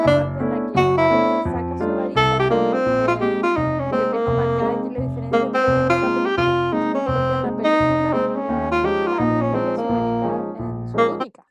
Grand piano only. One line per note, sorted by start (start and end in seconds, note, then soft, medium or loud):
0.05 0.35 F#1 medium
0.40 0.63 A3 medium
0.40 0.63 B3 medium
0.40 0.63 C#4 medium
0.40 0.63 D4 medium
0.40 0.63 E4 medium
0.75 1.05 F#1 medium
0.75 1.05 F#2 medium
1.10 1.34 A3 medium
1.10 1.34 B3 medium
1.10 1.34 C#4 medium
1.10 1.34 D4 soft
1.10 1.34 E4 medium
1.45 1.75 F2 medium
1.80 2.03 G3 medium
1.80 2.03 A3 medium
1.80 2.04 D4 medium
1.80 2.04 D#4 medium
1.80 2.04 F4 medium
2.15 2.45 C2 medium
2.50 2.74 G3 medium
2.50 2.74 A3 medium
2.50 2.74 D4 medium
2.50 2.74 D#4 medium
2.50 2.74 F4 medium
2.86 3.16 A#1 medium
3.20 3.44 G#3 soft
3.20 3.44 A#3 soft
3.20 3.44 C4 soft
3.20 3.45 D#4 medium
3.57 3.86 F1 medium
3.91 4.14 G#3 soft
3.91 4.15 A#3 soft
3.91 4.15 C4 soft
3.91 4.15 D#4 medium
4.27 4.57 F1 medium
4.61 4.85 G#3 medium
4.61 4.85 A#3 soft
4.61 4.85 C4 soft
4.61 4.85 D#4 medium
4.97 5.27 F1 medium
5.31 5.55 G#3 soft
5.31 5.55 A#3 soft
5.31 5.55 C4 soft
5.31 5.55 D#4 medium
5.67 5.97 F1 medium
6.02 6.25 G#3 soft
6.02 6.26 A#3 soft
6.02 6.26 C4 soft
6.02 6.26 D#4 medium
6.37 6.67 F1 medium
6.72 6.96 G#3 soft
6.72 6.96 A#3 soft
6.72 6.96 C4 soft
6.72 6.96 D#4 medium
7.08 7.38 F1 medium
7.43 7.66 G#3 soft
7.43 7.67 A#3 soft
7.43 7.67 C4 soft
7.43 7.67 D#4 medium
7.79 8.09 F1 medium
8.13 8.37 G#3 soft
8.13 8.37 A#3 soft
8.13 8.37 C4 soft
8.13 8.37 D#4 medium
8.48 8.78 D#2 medium
8.48 8.79 D#3 medium
8.83 9.07 F3 soft
8.83 9.07 G#3 soft
8.83 9.07 C#4 soft
8.83 9.07 D#4 medium
9.19 9.49 A#1 medium
9.19 9.49 A#2 medium
9.53 9.77 F3 soft
9.53 9.77 G#3 soft
9.53 9.77 C#4 soft
9.53 9.77 D#4 medium
9.89 10.19 A#1 medium
9.89 10.19 A#2 medium
10.24 10.48 F3 medium
10.24 10.48 G#3 soft
10.24 10.48 C#4 soft
10.24 10.48 D#4 medium
10.59 10.89 A#1 medium
10.94 11.18 F3 soft
10.94 11.18 G#3 soft
10.94 11.18 C#4 soft
10.94 11.18 D#4 medium